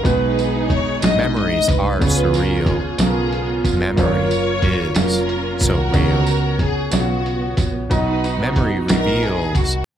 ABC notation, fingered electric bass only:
X:1
M:6/8
L:1/8
Q:3/8=61
K:C#mix
V:1 name="Fingered electric bass" clef=bass
B,,,3 A,,,2 ^B,,, | C,,3 B,,,2 E,,, | F,,,3 E,,,2 ^B,,, | C,,3 B,,,2 A,,, |
B,,,3 A,,,2 ^B,,, |]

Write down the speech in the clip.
Memories are surreal. Memory is so real. Memory reveals